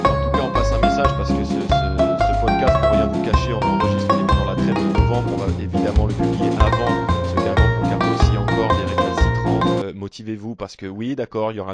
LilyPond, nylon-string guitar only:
\new Staff \with { instrumentName = "Nylon-string guitar" } { \time 7/8 \tempo 4 = 128 r8 <f aes des' f'>8 r8 <f aes des' f'>8 r8 <f aes des' f'>8 <f aes des' f'>8 | r8 <f aes des' f'>8 r8 <f aes des' f'>8 r8 <f aes des' f'>8 <f aes des' f'>8 | r8 <e g c' e'>8 r8 <e g c' e'>8 r8 <e g c' e'>8 <e g c' e'>8 | r8 <f bes des' f'>8 r8 <f bes des' f'>8 r8 <f bes des' f'>8 <f bes des' f'>8 |
r8 <f bes des' f'>8 r8 <f bes des' f'>8 r8 <f bes des' f'>8 <f bes des' f'>8 | r8 <f bes des' f'>8 r8 <f bes des' f'>8 r8 <f bes des' f'>8 <f bes des' f'>8 | }